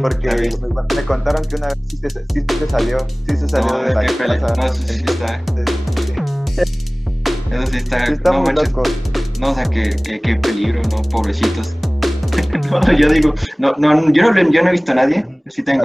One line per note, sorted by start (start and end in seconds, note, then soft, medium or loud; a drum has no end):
0.11 0.68 D#1 loud
0.11 closed hi-hat medium
0.31 closed hi-hat medium
0.38 closed hi-hat medium
0.44 closed hi-hat soft
0.51 closed hi-hat medium
0.71 1.09 D#1 loud
0.91 snare loud
0.91 closed hi-hat medium
1.11 1.30 D#1 loud
1.30 2.26 C#1 loud
1.30 closed hi-hat medium
1.37 closed hi-hat medium
1.44 closed hi-hat medium
1.50 closed hi-hat medium
1.57 closed hi-hat soft
1.63 closed hi-hat soft
1.70 closed hi-hat medium
1.90 closed hi-hat medium
2.10 closed hi-hat medium
2.30 2.68 D#1 loud
2.30 closed hi-hat medium
2.50 snare loud
2.50 closed hi-hat medium
2.69 3.27 D#1 loud
2.69 closed hi-hat medium
2.79 snare medium
2.89 closed hi-hat soft
2.99 closed hi-hat medium
3.09 open hi-hat medium
3.29 3.67 C#2 loud
3.29 closed hi-hat medium
3.49 closed hi-hat medium
3.56 closed hi-hat medium
3.62 closed hi-hat medium
3.69 closed hi-hat medium
3.89 4.08 C#2 loud
4.08 snare loud
4.08 closed hi-hat medium
4.28 4.47 C#2 loud
4.48 4.99 C#2 loud
4.48 closed hi-hat medium
4.55 closed hi-hat medium
4.62 closed hi-hat medium
4.68 closed hi-hat medium
4.75 closed hi-hat soft
4.81 closed hi-hat soft
4.88 closed hi-hat medium
4.98 5.45 E2 loud
5.08 snare loud
5.08 closed hi-hat medium
5.28 closed hi-hat medium
5.48 5.86 C#2 loud
5.48 closed hi-hat medium
5.67 snare loud
5.67 closed hi-hat medium
5.87 6.16 C#2 loud
5.87 closed hi-hat soft
5.92 closed hi-hat medium
5.97 snare medium
5.97 closed hi-hat medium
6.02 closed hi-hat medium
6.07 closed hi-hat medium
6.17 6.46 C#3 loud
6.27 open hi-hat medium
6.47 7.04 D#1 loud
6.47 closed hi-hat medium
6.47 crash loud
6.67 closed hi-hat medium
6.73 closed hi-hat medium
6.80 closed hi-hat soft
6.87 closed hi-hat medium
7.07 7.45 D#1 loud
7.26 snare loud
7.26 closed hi-hat medium
7.46 7.65 D#1 loud
7.66 8.62 C#1 loud
7.66 closed hi-hat medium
7.73 closed hi-hat medium
7.79 closed hi-hat medium
7.86 closed hi-hat medium
7.93 closed hi-hat soft
7.99 closed hi-hat soft
8.06 closed hi-hat medium
8.26 closed hi-hat medium
8.46 closed hi-hat medium
8.65 9.04 D#1 loud
8.65 closed hi-hat medium
8.85 snare loud
8.85 closed hi-hat medium
9.05 9.62 D#1 loud
9.05 closed hi-hat medium
9.15 snare medium
9.25 closed hi-hat soft
9.35 closed hi-hat medium
9.45 open hi-hat medium
9.65 10.03 C#2 loud
9.65 closed hi-hat medium
9.85 closed hi-hat medium
9.91 closed hi-hat medium
9.98 closed hi-hat medium
10.05 closed hi-hat medium
10.24 10.43 C#2 loud
10.44 snare loud
10.44 closed hi-hat medium
10.64 10.83 C#2 loud
10.84 11.35 C#2 loud
10.84 closed hi-hat medium
10.91 closed hi-hat medium
10.97 closed hi-hat medium
11.04 closed hi-hat medium
11.11 closed hi-hat soft
11.17 closed hi-hat soft
11.24 closed hi-hat medium
11.34 11.81 E2 loud
11.44 snare loud
11.44 closed hi-hat medium
11.63 closed hi-hat medium
11.83 12.21 C#2 loud
11.83 closed hi-hat medium
12.03 snare loud
12.03 closed hi-hat medium
12.23 12.52 C#2 loud
12.23 closed hi-hat soft
12.28 closed hi-hat medium
12.33 snare medium
12.33 closed hi-hat medium
12.38 closed hi-hat medium
12.43 closed hi-hat medium
12.53 12.81 C#3 loud
12.63 open hi-hat medium
12.83 13.40 D#1 loud
12.83 closed hi-hat medium
13.03 closed hi-hat medium
13.09 closed hi-hat medium
13.16 closed hi-hat medium
13.22 closed hi-hat medium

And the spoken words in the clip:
Porque me, contaron que una vez sí se, sí se salió, sí se salió de la casa. No, eso sí está. Eso sí está. está no, muy loco. No, o sea, qué, qué, qué peligro, ¿no? Pobrecitos. no, yo digo, no, no, yo no, yo no he visto a nadie, sí tengo